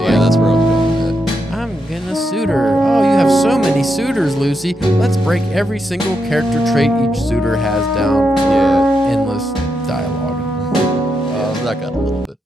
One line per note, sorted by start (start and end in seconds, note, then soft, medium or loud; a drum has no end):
0.00 0.13 F#4 medium
0.07 2.02 A#1 medium
0.07 2.45 E3 soft
0.07 2.45 G#3 soft
0.07 2.45 A#3 soft
0.07 2.45 C#4 soft
0.07 brush sweep soft
0.12 1.28 E4 medium
1.27 brush sweep soft
1.27 snare soft
1.27 hi-hat pedal medium
2.06 muted upright bass stroke soft
2.10 2.52 D#4 medium
2.45 4.77 A1 medium
2.45 brush sweep soft
2.51 4.45 C#4 medium
3.23 4.80 G3 soft
3.23 4.81 B3 soft
3.23 4.81 C#4 soft
3.27 4.82 F#4 soft
3.63 4.59 G4 soft
3.63 brush sweep soft
3.63 snare soft
3.63 hi-hat pedal soft
4.22 5.07 A4 soft
4.81 6.35 G#1 medium
4.81 9.57 F#3 soft
4.81 7.96 C#4 soft
4.81 9.57 F#4 soft
4.81 9.56 A#4 soft
4.81 brush sweep soft
4.81 snare soft
6.00 brush sweep soft
6.00 snare soft
6.00 hi-hat pedal soft
6.06 7.25 A#3 medium
6.38 6.75 A#1 soft
6.77 7.15 A1 medium
7.17 9.51 B1 medium
7.17 brush sweep soft
7.23 8.09 D#4 medium
7.98 9.56 C#4 soft
7.98 9.56 D#4 soft
7.98 9.57 G#4 soft
8.07 9.21 C#4 medium
8.37 brush sweep soft
8.37 snare soft
8.37 hi-hat pedal soft
9.26 12.25 B3 medium
9.55 11.91 D#2 medium
9.55 brush sweep soft
9.55 snare soft
10.71 12.25 G#3 soft
10.71 12.25 B3 soft
10.71 11.92 C#4 soft
10.71 brush sweep soft
10.71 snare soft
10.71 hi-hat pedal soft
10.76 12.25 F#4 soft
11.54 snare soft
11.94 12.25 B1 medium
11.94 12.25 C#4 soft
11.94 12.25 D#4 soft
11.94 brush sweep soft
11.98 12.25 G#4 soft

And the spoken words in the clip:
yeah, like, that's where I was going. Uh, I'm gonna suitor. Oh, you have so many suitors, Lucy. Let's break every single character trait each suitor has down for Yeah. endless dialogue. I'm yeah, so um, that got a little bit.